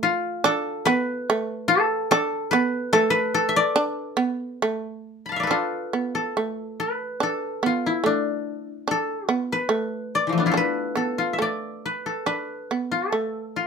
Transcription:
Already playing: A3 A4
0.03 F4
0.44 D4 A4
0.85 B3 B4
1.30 A3
1.68 A4
2.11 D4 A4
2.51 B3 B4
2.93 A3 A4
3.10 B4
3.34 A4
3.49 E5
3.56 D5
3.76 D4
4.17 B3
4.62 A3
5.26 A5 B5
5.32 F5
5.36 D5 E5
5.43 A4 B4
5.50 D4 F4
5.93 B3
6.15 A4
6.37 A3
6.80 B4
7.20 D4 A4
7.63 B3 F4
7.86 E4
8.04 A3 D4
8.88 D4 A4
9.29 B3 F4
9.52 B4
9.69 A3
10.15 D5
10.27 E3 F3
10.33 A3
10.38 B3 D4
10.46 E4 F4
10.51 D4 A4
10.57 B4
10.96 B3 A4
11.18 F4
11.33 E5
11.39 A3 D5
11.86 B4
12.06 A4
12.26 D4 B4
12.71 B3
12.92 A4
13.12 A3
13.56 F4

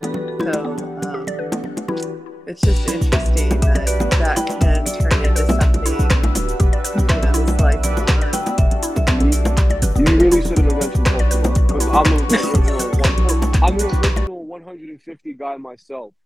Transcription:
Already playing: E3 D4 E4 F#4 G4 A4 B4 E5 B5
0.03 B3, closed hi-hat, high bongo
0.14 low bongo
0.39 E4 G4, high bongo, low bongo
0.53 closed hi-hat, high bongo
0.65 E3 B3 D4 G4 A4 F#5
0.78 closed hi-hat, low bongo
1.02 closed hi-hat, low bongo
1.14 G4
1.27 D5, closed hi-hat, low bongo
1.39 B4
1.52 B3, closed hi-hat, high bongo
1.64 low bongo
1.77 closed hi-hat, high bongo
1.88 E3 D4 E4 F#4 G4 B4, low bongo
2.03 closed hi-hat
2.62 E1 D4 F#4 G4 B4 D5 F#5 E6, kick, closed hi-hat, crash, low bongo, shaker
2.76 closed hi-hat
2.88 E4, open hi-hat, low bongo, shaker
3.01 kick, shaker
3.12 B1 B3 E5, kick, cross-stick, clap, closed hi-hat, low bongo, shaker
3.26 closed hi-hat
3.37 open hi-hat, shaker
3.51 closed hi-hat, high bongo, low bongo, shaker
3.62 G4 E5, kick, closed hi-hat, shaker
3.75 D5, closed hi-hat, low bongo
3.86 D4 F#4 G4 B4 D5, open hi-hat, shaker
4.00 A1 B3, high bongo, low bongo, shaker
4.12 kick, cross-stick, clap, closed hi-hat, shaker
4.25 closed hi-hat
4.36 E4 G5, open hi-hat, high bongo, low bongo, shaker
4.49 closed hi-hat, high bongo, shaker
4.61 E1 B3 D4 F#4 G4 A4 E5, kick, closed hi-hat, low bongo, shaker
4.75 closed hi-hat
4.86 D5, open hi-hat, low bongo, shaker
5.00 kick, shaker
5.11 B1 G4, kick, cross-stick, clap, closed hi-hat, shaker
5.24 D5, closed hi-hat, low bongo
5.36 B4 D5, open hi-hat, shaker
5.49 B3 E5, closed hi-hat, high bongo, low bongo, shaker
5.61 kick, clap, closed hi-hat, shaker
5.74 closed hi-hat, high bongo, low bongo
5.86 D4 E4 F#4 G4 B4, open hi-hat, shaker
5.99 B1, shaker
6.10 B3 D4, kick, cross-stick, clap, closed hi-hat, low bongo, shaker
6.23 closed hi-hat, high bongo
6.35 D1, open hi-hat, high bongo, low bongo, shaker
6.49 closed hi-hat, shaker
6.60 E1 D4 F#4 G4 B4, kick, closed hi-hat, low bongo, shaker
6.73 D5, closed hi-hat
6.84 B4, open hi-hat, shaker
6.98 B3, kick, low bongo, shaker
7.09 B1 E5, kick, cross-stick, clap, closed hi-hat, shaker
7.23 closed hi-hat, low bongo
7.34 E4, open hi-hat, shaker
7.47 closed hi-hat, high bongo, low bongo, shaker
7.59 B3 E5, kick, closed hi-hat, shaker
7.72 closed hi-hat
7.83 D4 F#4 G4 B4 D5, open hi-hat, low bongo, shaker
7.97 A1, high bongo, shaker
8.08 G4, kick, cross-stick, clap, closed hi-hat, low bongo, shaker
8.21 D5, closed hi-hat
8.33 B4 G5, open hi-hat, high bongo, low bongo, shaker
8.46 B3, closed hi-hat, high bongo, shaker
8.58 E1 D4 F#4 G4 A4 E5, kick, closed hi-hat, shaker
8.71 closed hi-hat, low bongo
8.83 E4, open hi-hat, shaker
8.96 E5, kick, low bongo, shaker
9.07 B1 B3, kick, cross-stick, clap, closed hi-hat, shaker
9.20 closed hi-hat, low bongo
9.32 D5, open hi-hat, shaker
9.45 closed hi-hat, high bongo, shaker
9.57 G4, kick, clap, closed hi-hat, low bongo, shaker
9.70 D5, closed hi-hat, high bongo
9.82 G1 B4, open hi-hat, low bongo, shaker
9.95 E1 B3, shaker
10.07 kick, cross-stick, clap, closed hi-hat, low bongo, shaker
10.20 closed hi-hat, high bongo
10.31 E4, open hi-hat, high bongo, shaker
10.45 closed hi-hat, low bongo, shaker
10.56 E1 B3 D4 F#4 G4 B4 C#6, kick, closed hi-hat, low bongo, shaker
10.70 closed hi-hat
10.81 open hi-hat, low bongo, shaker
10.95 kick, shaker
11.06 B1 G4, kick, cross-stick, clap, closed hi-hat, low bongo, shaker
11.19 D5, closed hi-hat
11.31 B4, open hi-hat, shaker
11.44 B3, closed hi-hat, high bongo, low bongo, shaker
11.55 kick, closed hi-hat, shaker
11.69 closed hi-hat, low bongo
11.80 D4 E4 F#4 G4 B4, open hi-hat, shaker
11.93 A1, high bongo, low bongo, shaker
12.05 B3, kick, cross-stick, clap, closed hi-hat, shaker
12.18 closed hi-hat
12.30 open hi-hat, high bongo, low bongo, shaker
12.43 closed hi-hat, high bongo, shaker
12.54 E1 D4 F#4 G4 A4, kick, closed hi-hat, low bongo, shaker
12.68 D5, closed hi-hat
12.79 B4, open hi-hat, low bongo, shaker
12.93 B3, kick, shaker
13.04 B1, kick, cross-stick, clap, closed hi-hat, shaker
13.18 closed hi-hat, low bongo
13.29 E4, open hi-hat, shaker
13.42 closed hi-hat, high bongo, low bongo, shaker
13.54 B3, kick, clap, closed hi-hat, shaker
13.67 closed hi-hat, high bongo, low bongo
13.79 D4 F#4 G4 B4, open hi-hat, shaker
13.93 B1, shaker
14.03 D4 G4 B4, kick, cross-stick, clap, closed hi-hat, low bongo, shaker
14.16 D5, closed hi-hat, high bongo

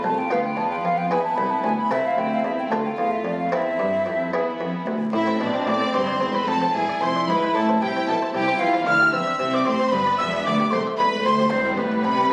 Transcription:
Already playing: A3 F4 A4 C5
0.04 C2 A5
0.18 G5
0.30 D2 B3 F4 B4 F5
0.44 G5
0.57 E2 A5
0.71 G5
0.84 F2 F5
0.98 G5
1.10 E2 B3 E4 B4 G#5
1.23 A5
1.36 C2 B5
1.50 A5
1.62 D2 G#5
1.78 B5
1.89 C2 C4 E4 A4 E5
2.06 F5
2.16 D2 G5
2.33 F5
2.43 E2 E5
2.59 G5
2.70 D2 A3 F4 A4 A5
2.86 G5
2.97 E2 F5
3.11 E5
3.24 F2 D5
3.38 F5
3.51 E2 C4 E4 A4 E5
3.78 G2
4.06 F2
4.33 E2 B3 E4 G#4
4.60 F2
4.87 D2
5.13 A1 A2 C4 E4 E5
5.27 C5
5.40 B1 B2 D4 E4 D5
5.54 C4
5.67 A1 A2 E4 D5 D6
5.80 A4
5.94 G1 G2 C4 C5 C6
6.07 D4
6.20 E1 E2 C4
6.33 B4 C5 B5
6.47 F1 F2 A4 A5
6.62 C4
6.74 E1 E2 E4 G#4 G#5
6.89 D5
7.00 F1 F2 E4 C5 C6
7.16 D4
7.27 G#1 G#2 E4 B4 B5
7.44 B4
7.54 A1 A2 A4 A5
7.69 C5
7.80 C2 C3 E4 G4 G5
7.97 C4
8.06 B1 B2 E4 A4 A5
8.22 C5
8.33 C2 C3 E4 G4 G5
8.48 C5
8.59 E2 E3 E4 F4 F5
8.74 C4
8.86 D2 D3 E4 F5 F6
9.01 G4
9.12 E2 E3 C4 E5 E6
9.27 D4
9.39 C2 C3 C4
9.52 C5 D5 D6
9.65 A1 A2 G4 C5 C6
9.80 C4
9.91 G1 G2 B3 B4 B5
10.07 D5
10.18 E1 E2 F4 E5 E6
10.33 D4
10.44 D2 F4 D5 D6
10.60 G4
10.71 C2 A3 C5 C6
10.87 E5
10.97 E1 E2 E4 B4 B5
11.24 D2 E4 C5 C6
11.40 G4
11.50 E1 E2 G3 C4 C5
11.65 E5
11.77 A1 A2 B3 G4 B4
11.92 E4
12.04 C2 C3 G4 B4 B5
12.18 B4

